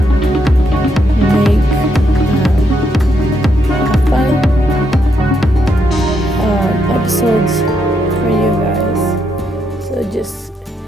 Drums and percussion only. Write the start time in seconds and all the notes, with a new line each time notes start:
0.10 closed hi-hat
0.22 open hi-hat
0.35 closed hi-hat
0.47 kick, closed hi-hat
0.60 closed hi-hat
0.72 open hi-hat
0.84 closed hi-hat
0.96 kick, closed hi-hat
1.09 closed hi-hat
1.21 open hi-hat
1.34 closed hi-hat
1.46 kick, closed hi-hat
1.59 closed hi-hat
1.71 open hi-hat
1.84 closed hi-hat
1.96 kick
2.08 closed hi-hat
2.20 open hi-hat
2.33 closed hi-hat
2.45 kick
2.58 closed hi-hat
2.70 open hi-hat
2.83 closed hi-hat
2.95 kick
3.08 closed hi-hat
3.20 open hi-hat
3.32 closed hi-hat
3.44 kick
3.57 closed hi-hat
3.69 open hi-hat
3.82 closed hi-hat
3.94 kick
4.07 closed hi-hat
4.19 open hi-hat
4.32 closed hi-hat
4.44 kick
4.56 closed hi-hat
4.68 open hi-hat
4.81 closed hi-hat
4.93 kick
5.18 open hi-hat
5.31 closed hi-hat
5.43 kick
5.56 closed hi-hat
5.67 kick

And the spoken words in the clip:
make um, a fun um, episodes for you guys. So just